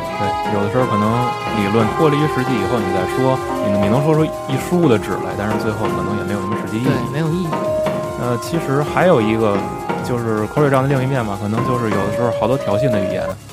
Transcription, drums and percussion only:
0.45 tombak tek medium
0.45 frame drum medium
0.79 tombak tek medium
0.79 frame drum medium
1.30 tombak ka soft
1.47 tombak tek medium
1.47 frame drum medium
1.80 tombak dum medium
1.80 frame drum medium
2.14 tombak ka soft
2.31 tombak ka soft
2.47 tombak tek medium
2.47 frame drum medium
2.81 tombak tek medium
2.81 frame drum medium
3.14 tombak tek medium
3.30 tombak ka medium
3.47 tombak tek medium
3.64 tombak ka medium
3.81 tombak dum medium
3.81 frame drum medium
4.49 tombak tek medium
4.49 frame drum medium
4.83 tombak tek medium
4.83 frame drum medium
5.34 tombak ka soft
5.50 tombak tek medium
5.50 frame drum medium
5.84 tombak dum medium
5.84 frame drum medium
6.51 tombak tek medium
6.51 frame drum medium
6.85 tombak tek medium
6.85 frame drum medium
7.36 tombak ka soft
7.53 tombak tek medium
7.53 frame drum medium
7.86 frame drum loud
7.86 tombak dum medium
8.54 tombak tek medium
8.54 frame drum medium
8.87 tombak tek medium
8.87 frame drum medium
9.39 tombak ka soft
9.55 frame drum medium
9.89 tombak dum medium
9.89 frame drum medium
10.23 tombak ka soft
10.39 tombak ka soft
10.56 tombak tek medium
10.56 frame drum medium
10.90 tombak tek medium
10.90 frame drum medium
11.24 tombak tek medium
11.40 tombak ka medium
11.57 tombak tek medium
11.57 frame drum medium
11.74 tombak ka medium
11.91 tombak dum medium
11.91 frame drum medium
12.92 tombak tek medium
12.92 frame drum medium

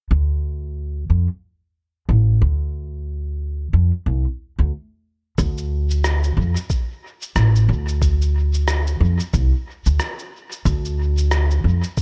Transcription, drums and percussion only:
5.38 kick medium
5.38 cabasa soft
5.58 cabasa soft
5.91 cabasa soft
6.04 cross-stick medium
6.04 cabasa medium
6.24 cabasa soft
6.56 cabasa soft
6.70 kick loud
6.70 cabasa soft
7.22 cabasa soft
7.36 cross-stick medium
7.36 cabasa soft
7.56 cabasa soft
7.89 cabasa soft
8.02 kick loud
8.02 cabasa soft
8.22 cabasa soft
8.54 cabasa soft
8.68 cross-stick medium
8.68 cabasa soft
8.87 cabasa soft
9.20 cabasa soft
9.34 kick loud
9.34 cabasa soft
9.86 cabasa soft
10.00 cross-stick medium
10.00 cabasa soft
10.19 cabasa soft
10.52 cabasa soft
10.65 kick loud
10.65 cabasa soft
10.85 cabasa soft
11.18 cabasa soft
11.31 cross-stick medium
11.31 cabasa soft
11.51 cabasa soft
11.84 cabasa soft
11.97 kick loud
11.97 cabasa medium

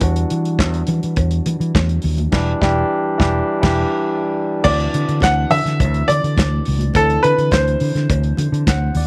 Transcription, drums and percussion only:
0.00 kick loud
0.00 closed hi-hat medium
0.00 cowbell medium
0.00 muted conga medium
0.16 closed hi-hat medium
0.30 closed hi-hat medium
0.45 closed hi-hat soft
0.59 kick medium
0.59 snare loud
0.59 clap medium
0.59 cowbell medium
0.59 high conga medium
0.74 closed hi-hat soft
0.87 closed hi-hat medium
0.87 low conga medium
1.03 closed hi-hat soft
1.16 kick loud
1.16 closed hi-hat medium
1.16 cowbell medium
1.31 closed hi-hat medium
1.46 closed hi-hat medium
1.46 muted conga soft
1.46 low conga medium
1.61 closed hi-hat soft
1.75 kick loud
1.75 snare loud
1.75 clap medium
1.75 cowbell medium
1.75 high conga medium
1.89 closed hi-hat soft
2.02 open hi-hat medium
2.17 closed hi-hat soft
2.17 high conga medium
2.32 kick medium
2.32 snare loud
2.32 crash medium
2.62 kick medium
2.62 snare medium
3.20 kick loud
3.20 snare loud
3.63 kick loud
3.63 snare loud
3.63 crash medium
4.64 kick loud
4.64 crash medium
4.64 cowbell medium
4.64 muted conga medium
4.80 closed hi-hat soft
4.93 closed hi-hat medium
4.93 muted conga soft
5.09 closed hi-hat soft
5.20 kick medium
5.20 snare medium
5.20 closed hi-hat medium
5.20 cowbell medium
5.20 high conga medium
5.25 clap medium
5.50 open hi-hat medium
5.50 low conga loud
5.66 snare soft
5.66 closed hi-hat soft
5.80 kick loud
5.80 closed hi-hat medium
5.80 cowbell medium
5.94 closed hi-hat soft
6.08 closed hi-hat medium
6.08 muted conga soft
6.08 low conga medium
6.24 closed hi-hat soft
6.37 kick loud
6.37 snare loud
6.37 clap medium
6.37 closed hi-hat medium
6.37 cowbell medium
6.37 high conga medium
6.65 open hi-hat medium
6.79 closed hi-hat soft
6.79 high conga medium
6.94 kick loud
6.94 closed hi-hat medium
6.94 cowbell medium
6.94 muted conga medium
7.10 closed hi-hat soft
7.24 closed hi-hat medium
7.39 closed hi-hat soft
7.51 kick medium
7.51 snare loud
7.51 clap medium
7.51 closed hi-hat medium
7.51 cowbell medium
7.51 high conga medium
7.68 closed hi-hat soft
7.80 open hi-hat medium
7.96 snare soft
7.96 closed hi-hat soft
8.10 kick loud
8.10 closed hi-hat medium
8.10 cowbell medium
8.23 closed hi-hat soft
8.37 closed hi-hat medium
8.37 muted conga soft
8.37 low conga medium
8.54 closed hi-hat soft
8.67 kick loud
8.67 snare medium
8.67 clap medium
8.67 closed hi-hat medium
8.67 cowbell medium
8.67 high conga medium
8.95 open hi-hat medium

